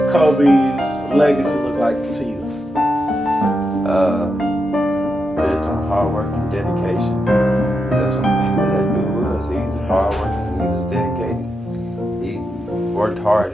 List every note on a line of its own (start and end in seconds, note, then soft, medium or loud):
0.00 1.39 C3 medium
0.00 0.46 G3 soft
0.00 1.46 C5 medium
0.00 1.45 D5 medium
0.14 1.40 C4 soft
0.14 0.48 D#5 medium
0.46 1.11 G3 soft
0.46 0.76 G5 medium
0.78 1.42 D#4 medium
0.78 1.12 F5 medium
1.11 1.43 G3 soft
1.11 1.18 D#5 medium
1.19 1.25 F5 medium
1.25 1.44 D#5 medium
1.45 2.07 D3 medium
1.45 2.39 A#4 medium
1.45 1.74 D5 medium
1.75 2.41 A#3 soft
1.75 2.37 C5 medium
2.09 2.73 D3 soft
2.42 2.74 A#3 soft
2.75 3.40 D3 medium
2.75 3.07 F#5 medium
2.75 3.07 A5 medium
3.08 3.41 A3 soft
3.08 3.24 F#5 medium
3.26 3.43 A5 medium
3.41 5.32 G2 medium
3.41 4.37 A#4 soft
3.41 4.05 G5 medium
3.74 4.39 D3 soft
4.08 5.33 A#3 soft
4.40 5.03 D3 soft
4.40 4.73 F5 medium
4.73 5.35 D4 soft
4.73 5.39 D5 medium
5.05 5.35 D3 soft
5.37 7.23 D#2 medium
5.37 6.92 A#4 medium
5.37 6.92 D#5 medium
5.68 6.31 A#2 soft
6.01 7.24 D#3 soft
6.33 6.95 A#2 medium
6.64 7.26 F3 medium
6.96 7.27 A#2 medium
7.27 9.19 C2 medium
7.27 8.20 D#4 medium
7.27 7.93 C5 medium
7.59 8.22 G2 soft
7.91 9.19 C3 medium
7.91 8.25 D#5 medium
8.24 8.88 G2 soft
8.24 8.58 G5 medium
8.57 9.21 D#3 medium
8.57 10.54 G4 soft
8.57 9.54 D5 medium
8.90 9.22 G2 soft
9.22 9.87 D2 medium
9.55 9.88 A#2 soft
9.55 9.87 D5 soft
9.90 10.56 D2 soft
9.90 10.21 F#5 medium
10.24 10.57 A2 soft
10.24 10.55 G5 medium
10.60 11.27 F2 medium
10.60 10.91 F5 medium
10.94 11.28 C3 soft
10.94 11.27 A5 soft
11.29 13.35 A#2 soft
11.65 12.67 F3 soft
11.98 13.35 A#3 soft
11.98 12.66 F4 soft
11.98 12.66 A#4 soft
12.35 13.36 D4 soft
12.68 13.37 F3 soft
12.68 13.36 F4 soft
12.68 13.38 A#4 soft
13.34 13.43 F#2 soft
13.34 13.43 C#5 soft
13.39 13.43 A#4 soft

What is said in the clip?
Kobe's legacy look like to you? Uh, built on hard work and dedication. 'Cause that's one thing but that dude was. He was hard working. He was dedicated. He worked hard